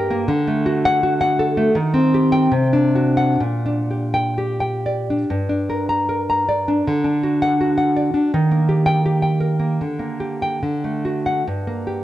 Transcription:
Already playing: G2 G4 A#4 G5
0.10 A#3
0.28 D3
0.47 A3
0.66 F#4
0.85 F#5
1.03 F#4
1.21 F#5
1.39 A4
1.57 A3
1.75 D#3
1.94 C4
2.14 G4
2.32 G5
2.52 C3
2.73 D4
2.95 F#4
3.17 F#5
3.40 A#2
3.66 D4
3.91 G4
4.14 G5
4.38 G4
4.60 G5
4.86 D5
5.10 D4
5.30 G2
5.49 D4
5.70 A#4
5.89 A#5
6.09 A#4
6.30 A#5
6.49 D5
6.68 D4
6.87 D3
7.04 D4
7.23 F#4
7.42 F#5
7.61 F#4
7.78 F#5
7.96 D5
8.14 D4
8.34 D#3
8.51 A#3
8.69 G4
8.86 G5
9.06 G4
9.22 G5
9.40 A#4
9.60 A#3
9.81 D3
9.99 A#3
10.20 G4
10.42 G5
10.63 D3
10.84 A3
11.05 F#4
11.26 F#5
11.47 G2
11.67 A#3
11.87 G4

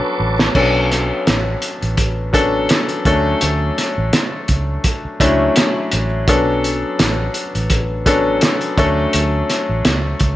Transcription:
Already playing: F#3 B3 C#4 D4 A4 B4 F#5 A5 C#6 D6
0.20 A1
0.39 snare
0.55 B1 F#3 B3 C#4 D4 A4, kick, crash
0.92 snare, closed hi-hat
1.27 A1, snare, closed hi-hat
1.62 closed hi-hat
1.82 A1, closed hi-hat
1.97 kick, closed hi-hat
2.33 F#3 B3 C#4 D4 A4, kick, closed hi-hat
2.69 snare, closed hi-hat
2.89 closed hi-hat
3.05 D2 F#3 A3 C#4 D4 A4, kick, closed hi-hat
3.41 D2, closed hi-hat
3.78 snare, closed hi-hat
3.98 A1
4.13 snare, closed hi-hat
4.48 C#2, kick, closed hi-hat
4.84 kick, closed hi-hat
5.05 muted fingered electric bass stroke
5.20 C#2 F#3 A3 C#4 D4 E4, kick, closed hi-hat
5.56 snare, closed hi-hat
5.91 A1, closed hi-hat
6.28 B1 F#3 B3 C#4 D4 A4, kick, closed hi-hat
6.64 closed hi-hat
6.99 A1, snare, closed hi-hat
7.34 closed hi-hat
7.55 A1, closed hi-hat
7.70 kick, closed hi-hat
8.06 F#3 B3 C#4 D4 A4, kick, closed hi-hat
8.41 snare, closed hi-hat
8.61 closed hi-hat
8.78 D2 F#3 A3 C#4 D4 A4, kick, closed hi-hat
9.13 D2, closed hi-hat
9.50 snare, closed hi-hat
9.69 A1
9.85 C#2, snare, closed hi-hat
10.20 C#2, kick, closed hi-hat

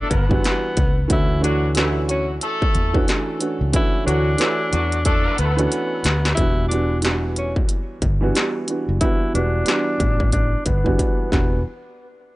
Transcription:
Already playing: E3 G3 A3 B3 D4 F#4 A4
0.10 G1 B3, kick, closed hi-hat
0.29 E3 G3 B3 D4 F#4, kick
0.44 snare, closed hi-hat
0.77 C#2, kick, closed hi-hat
1.08 D2 E3 A3 C#4 D4 F#4, kick, closed hi-hat
1.12 E4
1.40 E3 F#3 A3 D4 F#4 C#5, closed hi-hat
1.75 E3 A3 C#4 D4 E4 F#4, snare, closed hi-hat
2.08 F#3 C#4 F#4, closed hi-hat
2.41 A3 A4, closed hi-hat
2.62 kick
2.75 E2, closed hi-hat
2.93 E3 A3 C#4 D4 F#4, kick
3.06 E3 A3 C#4 D4 F#4, snare, closed hi-hat
3.39 E3 A3 C#4 D4 F#4, closed hi-hat
3.61 C#2
3.73 E3 A3 C#4 D4 E4 F#4, kick, closed hi-hat
4.05 D2 E3 F#3 A3 D4 F#4 C#5, closed hi-hat
4.38 E3 A3 D4 E4 F#4 C#5, snare, closed hi-hat
4.73 E2 F#3 F#4, closed hi-hat
4.92 closed hi-hat
5.05 A3 D4 A4, kick, closed hi-hat
5.38 D2 B3, closed hi-hat
5.57 E3 A3 C#4 D4 F#4, closed hi-hat
5.72 closed hi-hat
6.04 D2, snare, closed hi-hat
6.25 snare
6.35 E1 E3 G3 E4, kick, closed hi-hat
6.39 B3 D4 F#4
6.68 E3 G3 B3 D4, closed hi-hat
6.73 F#4
7.02 E3 G3 B3 D4 F#4, snare, closed hi-hat
7.36 C#4, closed hi-hat
7.56 kick
7.69 closed hi-hat
8.02 G1, kick, closed hi-hat
8.21 E3 G3 B3 D4 F#4
8.34 E3 G3 B3 D4 F#4, snare, closed hi-hat
8.67 E3 G3 B3 D4 F#4, closed hi-hat
8.89 F#1
9.01 E3 G3 B3 D4 E4 F#4, kick, closed hi-hat
9.34 E1 E3 G3 B3 D4 F#4, closed hi-hat
9.65 E3 G3 B3 D4 F#4, snare, closed hi-hat
10.00 A1, kick, closed hi-hat
10.20 kick
10.32 D4, kick, closed hi-hat
10.65 G1 B3, kick, closed hi-hat
10.84 E3 G3 B3 D4 F#4, kick
10.99 kick, closed hi-hat
11.32 E1 E3 G3 B3 D4 F#4, kick, snare

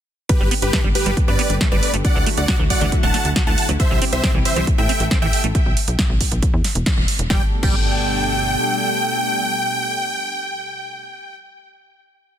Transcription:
0.29 D3 G3 A3 B3 G4 B4, kick, closed hi-hat
0.40 G1 G3
0.51 B3, open hi-hat
0.62 G1 G4 B4, closed hi-hat
0.73 A3, kick, snare, closed hi-hat
0.84 G1 G3
0.95 G4 B4, open hi-hat
1.06 G1 G3, closed hi-hat
1.17 kick, closed hi-hat
1.28 G2 B3 B4 D5
1.39 B3, open hi-hat
1.50 G1, closed hi-hat
1.61 A3, kick, snare, closed hi-hat
1.72 G1 G3 B4 D5
1.83 open hi-hat
1.94 G1 A3, closed hi-hat
2.05 D3 F#3 E4 F#4 D5 F#5, kick, closed hi-hat
2.15 D2 E3
2.26 A3, open hi-hat
2.37 D2 D5 F#5, closed hi-hat
2.48 F#4, kick, snare, closed hi-hat
2.59 D2 E3
2.70 D5 F#5, kick, open hi-hat
2.81 D2 E3, closed hi-hat
2.92 kick, closed hi-hat
3.03 D1 A3 F#5 A5
3.14 A3, snare, open hi-hat
3.25 D2, closed hi-hat
3.36 F#4, kick, snare, closed hi-hat
3.47 D2 E3 F#5 A5
3.58 open hi-hat
3.69 D2 F#3, closed hi-hat
3.80 C3 E3 G3 G4 C5 E5, kick, closed hi-hat
3.91 C2 E3
4.02 C4, open hi-hat
4.12 C2 C5 E5, closed hi-hat
4.23 C4, kick, snare, closed hi-hat
4.34 C2 E3
4.45 C5 E5, open hi-hat
4.56 C2 E3, closed hi-hat
4.67 A3 E4 A4, kick, closed hi-hat
4.78 A2 C4 E5 G5
4.89 C4, open hi-hat
5.00 A1, closed hi-hat
5.11 C4, kick, snare, closed hi-hat
5.22 A1 E3 E5 G5
5.33 open hi-hat
5.44 A1 A3, closed hi-hat
5.55 kick, closed hi-hat
5.66 B1
5.77 open hi-hat
5.88 B1, closed hi-hat
5.99 kick, snare, closed hi-hat
6.10 B1
6.21 kick, open hi-hat
6.32 B1, closed hi-hat
6.42 kick, closed hi-hat
6.53 E2
6.64 snare, open hi-hat
6.75 E1, closed hi-hat
6.86 kick, snare, closed hi-hat
6.97 E1
7.08 open hi-hat
7.19 E1, closed hi-hat
7.30 G1 B2 G3 A3 D4 A4 G5, kick, snare
7.63 G1 G3 G5, kick, crash

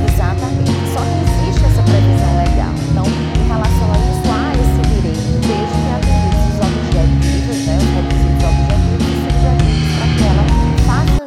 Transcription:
Already playing: C#4 F4 G#4
0.08 F#1 F#3, kick, closed hi-hat
0.38 C#4, closed hi-hat
0.52 F#1
0.66 A#4, snare, closed hi-hat
0.97 F#1 F4, closed hi-hat
1.27 A#1 A#4, kick, closed hi-hat
1.57 G#1 D#4, kick, closed hi-hat
1.72 F4
1.87 G#1 C#4, snare, closed hi-hat
2.16 C#2 F4, closed hi-hat
2.46 D#2 D#3, kick, closed hi-hat
2.76 C#4, closed hi-hat
2.91 D#2
3.04 A#4, snare, closed hi-hat
3.35 D#2 F#4, kick, closed hi-hat
3.64 F2 A#4, kick, closed hi-hat
3.94 D#2 F#4, kick, closed hi-hat
4.24 D#2 C#4, snare, closed hi-hat
4.54 C#2 F#4, kick, snare, closed hi-hat
4.83 D#2 G#2, kick, closed hi-hat
5.13 B3, closed hi-hat
5.28 D#2
5.42 G#4, snare, closed hi-hat
5.73 D#2 D#4, closed hi-hat
6.02 F2 G#4, kick, closed hi-hat
6.32 D#2 D#4, kick, closed hi-hat
6.62 D#2 B3, snare, closed hi-hat
6.92 C#2 C#3, kick, snare, closed hi-hat
7.21 C#3, closed hi-hat
7.51 C#4, closed hi-hat
7.66 C#2
7.79 G#4, snare, closed hi-hat
8.10 C#2 F4, kick, closed hi-hat
8.40 C#2 G#4, kick, closed hi-hat
8.70 F2 F4, kick, closed hi-hat
9.00 D#2 C#4, snare, closed hi-hat
9.30 C#2 F4, kick, closed hi-hat
9.59 D#2 D#3, kick, crash
9.89 F#4, closed hi-hat
10.04 D#2
10.18 C#2 C#4, snare, closed hi-hat
10.48 D#2 A#4, kick, closed hi-hat
10.78 A#1 F#4, kick, closed hi-hat
11.07 C#2 C#4, kick, closed hi-hat

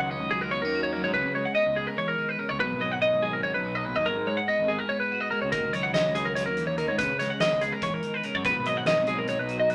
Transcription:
Already playing: C#2 D#3 F#3
0.00 F#5
0.10 C#4 D#5
0.20 C#2
0.31 F#3 G#4
0.41 A#4
0.51 B3 C#5
0.62 D#2 C#4 A#4
0.75 F#4
0.83 C#5
0.93 F#3 A#4
1.04 G#2 C#5
1.13 C#2 C#3 B4
1.24 C#3
1.35 G#3 C#5
1.45 F#5
1.55 B3 D#5
1.66 C#2
1.76 G#3 G#4
1.87 A#4
1.98 E3 C#5
2.08 A#4
2.18 D#3
2.29 B4
2.39 C#3 A#4
2.49 C#2 C#5
2.60 B1 B2 B4
2.71 G#1
2.80 F#3 D#5
2.92 F#5
3.02 D#4 D#5
3.12 G#1
3.22 F#3 G#4
3.33 A#4
3.43 C#3 C#5
3.54 B1 B4
3.64 B2
3.75 D#5
3.85 A#2 B4
3.96 D#2 D#5
4.06 G#1 G#2 A#4
4.17 G#2
4.27 G#3 C#5
4.37 F#5
4.48 B3 D#5
4.59 G#1
4.68 G#3 G#4
4.79 A#4
4.89 B3 C#5
5.00 B4
5.12 F#4
5.20 D#5
5.31 G#3 A#4
5.42 C#2 C#5
5.52 D#2 D#3 A#4, kick, closed hi-hat
5.64 C#2
5.73 F#3 C#5, closed hi-hat
5.83 F#5
5.94 C#4 D#5, snare, closed hi-hat
6.05 C#2
6.15 F#3 G#4, closed hi-hat
6.25 A#4
6.35 F#3 C#5, closed hi-hat
6.46 D#2 A#4
6.57 E3, closed hi-hat
6.67 C#5
6.78 D#3 A#4, closed hi-hat
6.88 G#2 C#5
6.98 C#2 C#3 B4, kick, closed hi-hat
7.09 C#3
7.19 G#3 C#5, snare, closed hi-hat
7.30 F#5
7.40 B3 D#5, snare, closed hi-hat
7.51 C#2
7.61 G#3 G#4, closed hi-hat
7.73 A#4
7.82 E3 C#5, kick, closed hi-hat
7.94 A#4
8.03 D#3, closed hi-hat
8.14 B4
8.23 C#3 A#4, closed hi-hat
8.35 F#2 C#5
8.44 B1 B2 B4, kick, closed hi-hat
8.55 G#1
8.65 F#3 D#5, closed hi-hat
8.77 F#5
8.86 D#4 D#5, snare, closed hi-hat
8.97 G#1
9.07 F#3 G#4, closed hi-hat
9.18 A#4
9.27 D#4 C#5, closed hi-hat
9.38 B1 B4
9.49 F#4, closed hi-hat
9.60 D#5
9.70 F#3 B4, closed hi-hat

